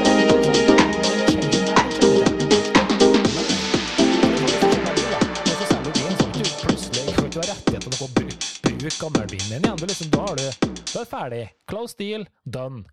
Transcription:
Already playing: ambient pad G#3 C4 A#4 D#5 G5, string machine G#4, string section A#4 D#5
0.05 fm bass G#1, synth stab G#3 C4 D#4 G4 A#4, open hi-hat, shekere
0.19 high conga, shekere
0.29 synth stab G#3 C4 D#4 G4 A#4, synth pluck D#4, kick, closed hi-hat, shekere
0.43 closed hi-hat, low conga, shekere
0.54 fm bass C2, open hi-hat, shekere
0.68 fm bass G#1, synth stab G#3 C4 D#4 G4 A#4, synth pluck G4, closed hi-hat, shekere
0.79 fm bass D#2, synth pluck D#4, kick, clap, closed hi-hat, high conga, shekere
0.93 closed hi-hat
1.03 fm bass D#1, synth pluck C5, open hi-hat, shekere
1.17 shekere
1.28 fm bass G#1, synth pluck D#4, kick, closed hi-hat, shekere
1.42 closed hi-hat, low conga, shekere
1.52 fm bass G#1, open hi-hat, high conga, shekere
1.66 closed hi-hat, shekere
1.77 fm bass C2, synth pluck D#4, kick, clap, closed hi-hat, shekere
1.91 closed hi-hat, shekere
2.01 fm bass G#1, synth stab G#3 C4 D#4 G4 A#4, open hi-hat, shekere
2.15 synth pluck G4, high conga, shekere
2.26 fm bass G#1, synth pluck D#4, kick, closed hi-hat, shekere
2.40 closed hi-hat, low conga, shekere
2.51 fm bass G#2, synth pluck G#4, snare, open hi-hat, shekere
2.65 closed hi-hat, shekere
2.75 fm bass D#2, synth pluck C5, kick, snare, clap, closed hi-hat, high conga, shekere
2.89 synth pluck G4, snare, closed hi-hat, shekere
3.00 synth stab G#3 C4 D#4 G4 A#4, open hi-hat, shekere
3.14 snare, closed hi-hat, shekere
3.24 fm bass F1, synth pluck E4, string section A4, kick, closed hi-hat, downlifter, shekere
3.39 closed hi-hat, shekere
3.49 fm bass F1, open hi-hat, high conga, shekere
3.61 string section D5, shekere
3.74 fm bass A1, synth pluck E4, kick, closed hi-hat, shekere
3.88 closed hi-hat
3.98 fm bass F1, synth stab F3 A3 C4 E4 G4, open hi-hat, shekere
4.12 synth pluck F4, high conga, shekere
4.23 synth stab F3 A3 C4 E4 G4, kick, closed hi-hat, shekere
4.37 closed hi-hat, low conga, shekere
4.48 fm bass A1, synth pluck C5, open hi-hat, shekere
4.61 fm bass F1, synth stab F3 A3 C4 E4 G4, closed hi-hat, shekere
4.71 fm bass C2, synth pluck E4, kick, closed hi-hat, high conga, shekere
4.86 closed hi-hat
4.97 fm bass C2, open hi-hat, shekere
5.11 shekere
5.21 fm bass F1, kick, closed hi-hat, shekere
5.35 closed hi-hat, shekere
5.46 fm bass F1, open hi-hat, high conga, shekere
5.60 shekere
5.70 fm bass A1, kick, closed hi-hat, shekere
5.85 closed hi-hat
5.95 fm bass F1, open hi-hat, shekere
6.09 high conga, shekere
6.19 fm bass F1, kick, closed hi-hat, shekere
6.34 closed hi-hat, low conga, shekere
6.44 open hi-hat, shekere
6.58 closed hi-hat, shekere
6.69 fm bass F1, kick, closed hi-hat, high conga, shekere
6.83 fm bass C2, closed hi-hat
6.93 open hi-hat, shekere
7.07 fm bass F2, shekere
7.18 kick, closed hi-hat
7.32 closed hi-hat
7.43 open hi-hat
7.67 kick, closed hi-hat
7.81 closed hi-hat
7.92 open hi-hat
8.16 kick, closed hi-hat
8.31 closed hi-hat
8.41 open hi-hat
8.55 closed hi-hat
8.66 kick, closed hi-hat
8.80 closed hi-hat
8.90 open hi-hat
9.15 kick, closed hi-hat
9.29 closed hi-hat
9.39 open hi-hat
9.64 kick, closed hi-hat
9.78 closed hi-hat
9.89 open hi-hat
10.03 closed hi-hat
10.13 kick, closed hi-hat
10.27 closed hi-hat
10.38 open hi-hat
10.52 closed hi-hat
10.62 kick, closed hi-hat
10.76 closed hi-hat
10.87 open hi-hat

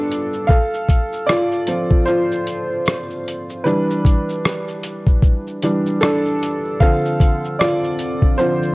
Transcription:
Already playing: upright piano G3 B3 D4 F4 G4 A4
0.09 closed hi-hat, shaker
0.12 shaker
0.33 shaker
0.47 upright piano A4 F5, kick, shaker
0.74 shaker
0.89 kick, closed hi-hat, shaker
1.13 shaker
1.27 upright piano F4 D5, cross-stick, shaker
1.52 shaker
1.67 upright piano F3 C4 F4, closed hi-hat, shaker
1.91 kick
2.06 upright piano F4 C5, shaker
2.32 shaker
2.47 closed hi-hat, shaker
2.71 shaker
2.85 cross-stick, shaker
3.10 shaker
3.25 closed hi-hat, shaker
3.28 shaker
3.49 shaker
3.64 upright piano E3 G3 D4 B4, shaker
3.90 shaker
4.05 kick, closed hi-hat, shaker
4.29 shaker
4.43 cross-stick, shaker
4.68 shaker
4.83 closed hi-hat, shaker
5.07 kick, shaker
5.22 kick, shaker
5.47 shaker
5.62 upright piano E3 G3 D4, closed hi-hat, shaker
5.86 shaker
6.01 upright piano D4 A4, cross-stick, shaker
6.26 shaker
6.40 closed hi-hat, shaker
6.43 shaker
6.64 shaker
6.80 ambient pad D3 F3 C4, upright piano D3 F3 C4 A4 F5, kick, shaker
7.05 shaker
7.20 kick, closed hi-hat, shaker
7.45 shaker
7.59 upright piano F4 D5, cross-stick, shaker
7.84 shaker
7.98 closed hi-hat, shaker
8.22 kick
8.38 upright piano D3 F3 C4 F4 C5, shaker
8.63 shaker

